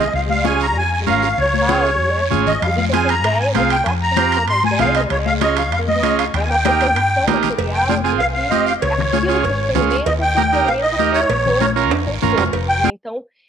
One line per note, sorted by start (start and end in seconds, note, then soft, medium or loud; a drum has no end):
0.00 0.13 D#5 medium
0.13 0.75 C#2 loud
0.13 0.22 F5 medium
0.13 high conga soft
0.13 long guiro medium
0.29 0.44 F5 medium
0.29 high conga medium
0.44 0.66 C#4 medium
0.44 0.66 F4 medium
0.44 0.67 G#4 medium
0.44 0.60 G#5 medium
0.44 high conga loud
0.44 short guiro medium
0.60 0.77 A#5 medium
0.60 short guiro medium
0.75 1.08 F2 medium
0.75 0.91 G#5 loud
0.75 high conga soft
0.75 long guiro medium
0.93 1.00 G#5 medium
1.07 1.32 G#1 medium
1.07 1.29 C#4 medium
1.07 1.29 F4 medium
1.07 1.29 A#4 medium
1.07 1.40 F5 medium
1.07 high conga medium
1.07 short guiro medium
1.23 short guiro medium
1.38 2.00 C#2 loud
1.38 2.28 C#5 medium
1.38 high conga soft
1.38 long guiro medium
1.54 high conga medium
1.68 1.91 C#4 medium
1.68 1.91 F4 medium
1.68 1.91 G#4 medium
1.68 high conga loud
1.68 short guiro medium
1.85 short guiro medium
2.00 2.32 F2 medium
2.00 high conga soft
2.00 long guiro medium
2.30 2.56 G#1 medium
2.30 2.52 C#4 medium
2.30 2.53 F4 medium
2.30 2.53 G#4 medium
2.30 high conga medium
2.30 low conga medium
2.30 short guiro medium
2.47 2.61 D#5 medium
2.47 low conga medium
2.47 short guiro medium
2.62 3.24 F2 loud
2.62 2.76 F5 medium
2.62 high conga soft
2.62 high timbale medium
2.62 long guiro medium
2.78 2.85 F5 medium
2.78 high conga medium
2.93 3.15 C4 medium
2.93 3.15 F4 medium
2.93 3.15 G#4 medium
2.93 3.09 G#5 medium
2.93 high conga medium
2.93 high timbale medium
2.93 short guiro medium
3.09 3.38 A#5 loud
3.09 high timbale medium
3.09 short guiro medium
3.24 3.57 G#2 medium
3.24 high conga soft
3.24 high timbale medium
3.24 long guiro medium
3.40 3.47 G#5 medium
3.54 3.80 C2 medium
3.54 3.76 C4 medium
3.54 3.77 F4 medium
3.54 3.77 G#4 medium
3.54 3.70 F5 medium
3.54 high conga medium
3.54 high timbale medium
3.54 short guiro medium
3.70 3.86 G5 medium
3.70 high timbale medium
3.70 short guiro medium
3.86 4.49 F2 medium
3.86 3.94 G#5 medium
3.86 high conga soft
3.86 high timbale medium
3.86 long guiro medium
4.02 4.45 A#5 loud
4.16 4.39 C4 medium
4.16 4.39 F4 medium
4.16 4.39 G4 medium
4.16 high conga medium
4.16 high timbale medium
4.16 short guiro medium
4.32 high timbale medium
4.32 short guiro medium
4.48 4.81 G#2 medium
4.48 4.63 C6 loud
4.48 high conga soft
4.48 high timbale medium
4.48 long guiro medium
4.64 4.79 G#5 loud
4.64 high conga medium
4.79 5.04 C2 medium
4.79 5.01 C4 medium
4.79 5.01 F4 medium
4.79 5.01 G#4 medium
4.79 4.94 F5 loud
4.79 high conga medium
4.79 low conga medium
4.79 high timbale medium
4.79 short guiro medium
4.95 5.02 D#5 medium
4.95 high timbale medium
4.95 short guiro medium
5.10 5.72 C#2 loud
5.10 5.18 C#5 medium
5.10 high conga soft
5.10 high timbale medium
5.10 long guiro medium
5.26 5.33 F5 loud
5.26 high conga medium
5.41 5.63 C#4 medium
5.41 5.63 F4 medium
5.41 5.63 G#4 medium
5.41 5.56 D#5 medium
5.41 high conga loud
5.41 high timbale medium
5.41 short guiro medium
5.57 5.71 F5 medium
5.57 high timbale medium
5.57 short guiro medium
5.72 6.03 F2 medium
5.72 5.80 F5 medium
5.72 high conga soft
5.72 high timbale medium
5.72 long guiro medium
5.88 6.17 D#5 medium
5.88 high conga medium
6.03 6.28 C#2 medium
6.03 6.25 C#4 medium
6.03 6.25 F4 medium
6.03 6.25 G#4 medium
6.03 high conga medium
6.03 high timbale medium
6.03 short guiro medium
6.19 6.26 F5 medium
6.19 high timbale medium
6.19 short guiro medium
6.34 6.96 D#2 loud
6.34 6.41 G5 medium
6.34 high conga soft
6.34 high timbale medium
6.34 long guiro medium
6.41 6.48 G#5 medium
6.49 7.24 G5 loud
6.65 6.87 A#3 medium
6.65 6.87 D#4 medium
6.65 6.87 G4 medium
6.65 high conga loud
6.65 high timbale medium
6.65 short guiro medium
6.81 high timbale medium
6.81 short guiro medium
6.96 7.27 G2 medium
6.96 high conga soft
6.96 high timbale medium
6.96 long guiro medium
7.27 7.52 A#1 medium
7.27 7.49 A#3 medium
7.27 7.49 D#4 medium
7.27 7.49 G4 medium
7.27 high conga medium
7.27 low conga medium
7.27 high timbale medium
7.27 low timbale medium
7.27 short guiro medium
7.43 low conga medium
7.43 high timbale medium
7.43 short guiro medium
7.58 8.20 F1 medium
7.58 cowbell loud
7.58 high conga soft
7.58 long guiro medium
7.74 7.88 G5 loud
7.89 7.95 C4 medium
7.89 7.95 F4 medium
7.89 7.95 G#4 medium
7.89 7.96 G5 medium
7.89 high conga medium
7.89 short guiro medium
8.04 8.21 C4 medium
8.04 8.21 F4 medium
8.04 8.21 G#4 medium
8.04 8.11 G#5 medium
8.04 short guiro medium
8.19 8.51 C2 medium
8.19 8.26 F5 loud
8.19 cowbell medium
8.19 high conga soft
8.19 long guiro medium
8.34 8.51 F5 medium
8.50 8.76 F1 medium
8.50 8.73 C4 medium
8.50 8.73 F4 medium
8.50 8.73 G4 medium
8.50 8.65 D#5 medium
8.50 high conga medium
8.50 short guiro medium
8.67 8.74 F5 medium
8.67 short guiro medium
8.81 9.45 C#2 medium
8.81 9.70 C#5 medium
8.81 cowbell loud
8.81 high conga soft
8.81 long guiro medium
8.98 low conga medium
9.13 9.18 C#4 medium
9.13 9.19 F4 medium
9.13 9.19 G#4 medium
9.13 high conga medium
9.13 short guiro medium
9.28 9.45 C#4 medium
9.28 9.45 F4 medium
9.28 9.45 G#4 medium
9.28 short guiro medium
9.44 9.75 G#1 medium
9.44 cowbell medium
9.44 high conga soft
9.44 long guiro medium
9.75 10.00 C#2 medium
9.75 9.97 C#4 medium
9.75 9.97 F4 medium
9.75 9.97 G#4 medium
9.75 high conga medium
9.75 low conga medium
9.75 low timbale medium
9.75 short guiro medium
9.91 short guiro medium
10.06 10.68 D#2 loud
10.06 10.13 D#5 medium
10.06 cowbell loud
10.06 high conga soft
10.06 long guiro medium
10.22 10.69 G5 loud
10.37 10.42 D#4 medium
10.37 10.42 G4 medium
10.37 10.43 A#4 medium
10.37 high conga medium
10.37 short guiro medium
10.52 10.69 D#4 medium
10.52 10.69 G4 medium
10.52 10.69 A#4 medium
10.52 short guiro medium
10.67 10.99 A#1 medium
10.67 10.74 F5 loud
10.67 cowbell medium
10.67 high conga soft
10.67 long guiro medium
10.82 11.11 D#5 medium
10.99 11.23 D#2 medium
10.99 11.20 D#4 medium
10.99 11.20 G4 medium
10.99 11.21 A#4 medium
10.99 high conga medium
10.99 short guiro medium
11.13 11.71 C#5 medium
11.13 short guiro medium
11.29 11.91 A#1 loud
11.29 cowbell loud
11.29 high conga soft
11.29 long guiro medium
11.46 low conga medium
11.60 11.66 C#4 loud
11.60 11.66 F4 medium
11.60 11.66 A#4 loud
11.60 high conga medium
11.60 short guiro medium
11.76 11.92 C#4 medium
11.76 11.92 F4 medium
11.76 11.92 A#4 medium
11.76 short guiro medium
11.91 12.06 F2 medium
11.91 cowbell medium
11.91 high timbale loud
11.91 long guiro medium
12.06 12.20 G#1 medium
12.22 12.36 G1 medium
12.22 12.44 C#4 medium
12.22 12.44 F4 medium
12.22 12.44 A#4 medium
12.22 high conga medium
12.22 low conga medium
12.22 short guiro medium
12.37 12.51 F1 medium
12.37 low timbale loud
12.37 short guiro medium
12.53 12.90 F1 loud
12.53 cowbell loud
12.53 high conga soft
12.53 long guiro medium
12.68 12.90 G5 loud
12.84 12.89 C4 medium
12.84 12.90 F4 medium
12.84 12.90 G#4 medium
12.84 high conga medium
12.84 short guiro medium